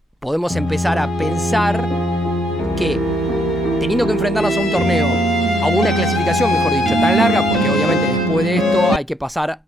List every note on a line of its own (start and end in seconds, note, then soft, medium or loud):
0.49 0.84 F2 soft
0.49 2.55 F3 soft
0.49 2.61 G#4 soft
0.86 1.17 F4 soft
0.86 1.17 G#4 soft
1.21 1.52 C4 soft
1.21 1.53 F4 soft
1.21 1.53 G#4 soft
1.57 1.88 F4 soft
1.57 1.88 G#4 soft
1.90 2.21 C4 soft
1.90 2.22 F4 soft
1.90 2.22 G#4 soft
2.25 2.56 F4 soft
2.25 2.56 G#4 soft
2.59 2.93 C2 soft
2.59 4.52 E3 soft
2.59 4.39 A#4 soft
2.94 3.25 E4 soft
2.94 3.25 G4 soft
3.28 3.60 A#3 soft
3.28 3.61 E4 soft
3.28 3.61 G4 soft
3.65 3.98 E4 soft
3.65 3.98 G4 soft
4.02 4.36 A#3 soft
4.02 4.36 E4 soft
4.02 4.36 G4 soft
4.40 4.73 E4 soft
4.40 4.73 G4 soft
4.40 4.77 E5 medium
4.75 5.11 F2 soft
4.75 5.47 A#3 soft
4.75 5.84 F5 medium
5.12 5.79 C4 soft
5.12 5.79 F4 soft
5.12 5.79 G#4 soft
5.46 5.82 G#3 soft
5.81 6.16 G3 soft
5.81 6.48 C4 soft
5.81 6.48 F4 soft
5.81 6.49 G#4 soft
5.81 6.18 G5 medium
6.15 6.85 F3 soft
6.15 6.88 G#5 medium
6.51 6.83 C4 soft
6.51 6.83 F4 soft
6.51 6.83 G#4 soft
6.86 7.19 G#2 soft
6.86 7.21 A#3 soft
6.86 7.56 F5 medium
7.19 7.53 G#3 soft
7.19 7.85 C4 soft
7.19 7.85 F4 soft
7.19 7.85 G#4 soft
7.54 8.23 G3 soft
7.54 8.24 C5 medium
7.88 8.54 C4 soft
7.88 8.54 F4 soft
7.88 8.54 G#4 soft
8.22 8.59 F3 medium
8.57 8.92 G#3 medium
8.57 8.88 C4 soft
8.57 8.88 F4 soft
8.57 8.88 G#4 soft
8.57 8.94 C#5 medium
8.92 8.96 A#1 medium
8.92 8.96 G3 medium
8.92 8.96 D#5 medium